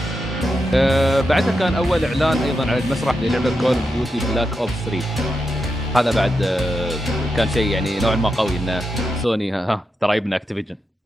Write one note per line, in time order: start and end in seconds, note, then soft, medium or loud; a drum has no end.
0.00 0.13 A1 medium
0.00 0.38 A2 medium
0.00 0.38 E3 medium
0.00 1.78 G3 medium
0.00 1.79 C4 medium
0.00 1.79 C#4 medium
0.24 0.34 A1 medium
0.36 0.69 A2 loud
0.36 0.69 F#3 loud
0.36 0.40 C5 medium
0.40 0.60 C#2 medium
0.40 0.57 C#5 loud
0.40 snare loud
0.40 open hi-hat medium
0.55 0.71 G5 medium
0.70 0.82 C#2 medium
0.70 0.86 A2 medium
0.70 0.86 F#3 medium
0.70 0.86 C#5 medium
0.70 kick medium
0.87 1.08 E2 loud
0.87 1.32 A2 medium
0.87 1.33 E3 loud
0.87 1.03 C#5 medium
0.87 open hi-hat medium
1.03 1.19 G5 medium
1.19 1.30 E2 loud
1.19 1.34 C#5 medium
1.19 kick medium
1.29 1.34 C5 medium
1.35 1.55 F2 loud
1.35 1.64 A2 medium
1.35 1.64 F#3 loud
1.35 1.51 C#5 loud
1.35 snare loud
1.35 open hi-hat medium
1.51 1.66 G5 medium
1.66 1.78 F2 medium
1.66 1.81 A2 medium
1.66 1.81 F#3 medium
1.66 1.79 C#5 medium
1.66 kick medium
1.80 2.03 D1 medium
1.80 2.27 D2 medium
1.80 2.27 A2 loud
1.80 1.84 C#5 medium
1.80 3.21 D5 loud
1.80 kick loud
1.84 open hi-hat medium
2.12 2.24 C2 loud
2.12 3.67 F3 medium
2.12 3.68 C4 medium
2.12 3.68 E4 medium
2.29 2.50 A#1 loud
2.29 2.58 D2 medium
2.29 2.58 B2 medium
2.29 open hi-hat medium
2.33 snare loud
2.60 2.72 A#1 loud
2.60 2.75 D2 medium
2.60 2.76 B2 medium
2.60 kick medium
2.76 2.98 A1 loud
2.76 3.21 D2 medium
2.76 3.21 A2 loud
2.76 open hi-hat medium
3.10 3.19 A1 loud
3.10 kick medium
3.23 3.55 F1 medium
3.23 3.53 D2 loud
3.23 3.53 B2 loud
3.28 snare medium
3.43 snare medium
3.56 3.69 D2 medium
3.56 3.71 B2 medium
3.56 snare loud
3.67 4.02 D2 loud
3.67 snare loud
3.72 4.03 D1 medium
3.72 4.48 D4 medium
3.72 4.48 F4 medium
3.72 4.49 A4 medium
3.72 4.49 D5 medium
3.72 kick medium
3.72 ride medium
4.03 muted distorted electric guitar stroke medium
4.03 ride medium
4.18 4.50 C2 medium
4.18 4.50 C3 loud
4.18 snare loud
4.18 ride medium
4.52 muted distorted electric guitar stroke medium
4.52 muted picked electric bass stroke soft
4.52 ride medium
4.67 5.12 A1 medium
4.67 5.14 A2 medium
4.67 kick medium
4.67 ride medium
5.00 ride medium
5.15 5.60 D1 medium
5.15 5.62 D2 medium
5.15 5.38 D4 medium
5.15 5.39 F4 medium
5.15 5.39 A4 medium
5.15 5.39 D5 medium
5.15 snare loud
5.15 ride medium
5.46 5.58 D4 medium
5.46 5.58 F4 medium
5.46 5.58 A4 medium
5.46 5.59 D5 medium
5.46 ride medium
5.63 5.93 D1 medium
5.63 5.94 D2 loud
5.63 6.39 D4 medium
5.63 6.39 F4 medium
5.63 6.40 A4 medium
5.63 6.39 D5 medium
5.63 kick loud
5.63 ride medium
5.95 muted distorted electric guitar stroke medium
5.95 ride medium
6.11 6.40 C2 medium
6.11 6.41 C3 medium
6.11 snare loud
6.11 ride medium
6.42 muted distorted electric guitar stroke medium
6.42 muted picked electric bass stroke soft
6.42 ride medium
6.58 7.02 A1 loud
6.58 7.04 A2 loud
6.58 kick medium
6.58 ride medium
6.90 ride medium
7.02 7.50 D1 medium
7.02 7.51 D2 loud
7.02 7.26 D4 medium
7.02 7.27 F4 medium
7.02 7.27 A4 medium
7.02 7.28 F5 medium
7.02 ride medium
7.07 snare loud
7.37 7.49 D4 medium
7.37 7.48 F4 medium
7.37 7.49 A4 medium
7.37 7.49 D5 medium
7.37 ride medium
7.51 7.83 D1 medium
7.51 7.84 D2 medium
7.51 8.28 D4 medium
7.51 8.28 F4 medium
7.51 8.29 A4 medium
7.51 8.29 C5 medium
7.51 kick loud
7.51 ride medium
7.85 muted distorted electric guitar stroke medium
7.85 ride medium
7.99 8.30 C2 medium
7.99 8.31 C3 loud
7.99 snare loud
7.99 ride medium
8.32 muted picked electric bass stroke soft
8.32 muted distorted electric guitar stroke medium
8.32 ride medium
8.46 8.92 A1 medium
8.46 8.94 A2 medium
8.46 kick loud
8.46 ride medium
8.80 ride medium
8.94 9.24 D1 medium
8.94 9.24 D2 loud
8.94 9.18 D4 medium
8.94 9.19 F4 medium
8.94 9.19 A4 medium
8.94 9.19 F5 medium
8.94 snare loud
8.94 ride medium